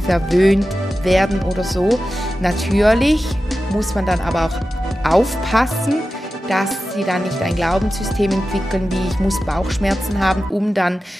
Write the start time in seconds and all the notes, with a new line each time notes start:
Already playing: A3 D4 G4
0.11 G1 B3 G4 A4 D5 G5, kick, closed hi-hat
0.22 G5
0.31 snare, closed hi-hat
0.42 E5
0.51 D5, kick, closed hi-hat
0.61 G1 B3 G4 A4 D5 E5, snare
0.71 G2 B3 G4 A4 D5 E5, closed hi-hat
0.91 G1 D5 E5, kick, open hi-hat
0.96 closed hi-hat
1.11 E1 E3 G3 B3 E4 G4 D5 G5, kick, closed hi-hat
1.31 E1 B3 E4 G4 D5 G5 B5, closed hi-hat
1.42 kick
1.51 closed hi-hat
1.71 E1 B3 E4 G4 D5 A5, kick, closed hi-hat
1.91 B5, snare, closed hi-hat
2.11 E1 B3 E4 G4 D5 F#5 A5, closed hi-hat
2.22 A5
2.31 closed hi-hat
2.51 E2 B3 E4 G4 D5 A5, open hi-hat
2.56 closed hi-hat
2.71 B1 C3 A3 B3 D#4 A4 C5 F#5 B5, kick, closed hi-hat
2.91 B1 B3 D#4 A4 C5 B5, closed hi-hat
3.02 kick
3.11 closed hi-hat
3.31 B1 B3 D#4 A5, kick, closed hi-hat
3.51 snare, closed hi-hat
3.71 B1 B3 D#4 A4 C5 D#5 A5, kick, closed hi-hat
3.82 snare
3.91 closed hi-hat
4.02 B5
4.11 B1 B3 D#4 A4 C5 A5, kick, open hi-hat
4.16 closed hi-hat
4.31 A1 C3 E3 C4 D4 E4 B4 D5 F#5, kick, closed hi-hat
4.51 A1 C4 E4 B4 D5 F#5 B5, closed hi-hat
4.62 kick
4.71 closed hi-hat
4.91 A1 A5, kick, closed hi-hat
5.11 B5, snare, closed hi-hat
5.31 A1 C4 E4 B4 D5 E5 A5, closed hi-hat
5.42 A5
5.51 F#5, closed hi-hat
5.62 F#5
5.71 A2 C4 E4 B4 D5 E5 A5, open hi-hat
5.76 closed hi-hat
5.91 D3 G3 A3 B3 G4 A4 D5 F#5, closed hi-hat
6.11 B3 G4 A4 D5 A5, closed hi-hat
6.31 closed hi-hat
6.51 B3 G4 A4 D5 G5, closed hi-hat
6.62 G5
6.71 snare, closed hi-hat
6.82 E5
6.91 D5, closed hi-hat
7.01 B3 G4 A4 D5 E5, snare
7.11 B3 G4 A4 D5 E5, closed hi-hat
7.21 high tom
7.31 B3 G4 A4 D5 E5, open hi-hat, mid tom
7.36 closed hi-hat
7.42 mid tom
7.51 E1 G3 E4 G4 G5, kick, closed hi-hat, crash
7.71 E1 B3 E4 G4 D5 G5 B5, closed hi-hat
7.82 kick
7.91 closed hi-hat
8.11 E1 B3 A5, kick, closed hi-hat
8.31 B5, snare, closed hi-hat
8.51 E1 B3 E4 G4 D5 F#5 A5, closed hi-hat
8.62 A5
8.71 closed hi-hat
8.91 E1 B3 E4 G4 D5 A5, open hi-hat
8.96 closed hi-hat
9.11 B1 C3 A3 B3 D#4 F#4 A4 F#5 B5, kick, closed hi-hat
9.31 B1 B3 D#4 A4 C5 B5, closed hi-hat
9.42 kick
9.51 closed hi-hat
9.71 B1 A5, kick, closed hi-hat
9.91 snare, closed hi-hat
10.11 B1 D#4 D#5 A5, kick, closed hi-hat
10.22 snare
10.31 closed hi-hat
10.42 B5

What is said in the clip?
verwöhnt werden oder so. Natürlich muss man dann aber auch aufpassen, dass sie dann nicht ein Glaubenssystem entwickeln, wie ich muss Bauchschmerzen haben, um dann